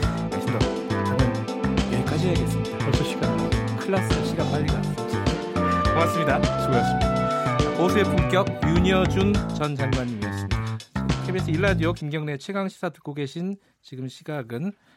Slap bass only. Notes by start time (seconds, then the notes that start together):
0.03 A1
0.47 A2
0.90 G2
1.19 A2
1.64 C2
1.77 C2
2.06 G1
2.35 A1
2.80 A2
3.23 A1
3.52 A2
3.96 A2
4.10 A1
4.39 F#1
4.68 G1
5.13 G2
5.56 F2
5.85 G2
6.29 C2
6.43 C2
6.72 B1
7.01 B1
7.46 B2
7.89 F#2
8.18 B2
8.63 D2
8.76 D2
9.05 G#1
9.34 A1
9.79 A2
10.22 G2
10.51 A2
10.95 C2
11.09 C2
11.38 G1
11.68 A1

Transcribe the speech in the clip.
알겠습니다. 장관 여기까지 해야겠습니다. 벌써 시간 됐어요? 났어요. 시간 빨리 갔어. 고맙습니다. 수고하셨습니다. 자, 보수의 품격 윤여준 전 장관님이었습니다. 자, KBS 일라디오 김경래 최강 시사 듣고 계신 지금 시각은